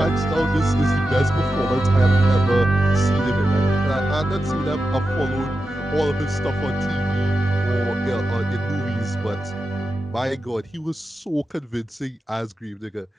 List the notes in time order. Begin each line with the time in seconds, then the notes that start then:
Already playing: G1 G2 B3 G4 F5
0.09 A4
0.34 G1 G2 B4
0.59 B3 G4 A4 F5
0.81 G4
1.06 G1 G2 C4 F#4 G4 E5
1.29 C4 E4 G4 E5
1.53 D4
1.77 G1 G2 E4
2.00 C4 F#4 G4 E5
2.22 E4
2.46 G1 G2 G4
2.72 B3 G4 D5
2.96 A4
3.19 G1 G2 B4
3.44 B3 G4 A4 D5
3.68 G4
3.96 G1 G2 C4 F#4 G4 C5
4.22 C4 E4 G4 C5
4.49 D4
4.77 G1 G2 E4
5.06 C4 F#4 G4 C5
5.37 E4
5.66 G1 G2 B3 G4 D5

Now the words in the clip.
hands down, this is the best performance I have ever seen him in. And I, I'm not saying I've, I've followed all of his stuff on TV or uh, uh, in movies, but my God, he was so convincing as Gravedigger.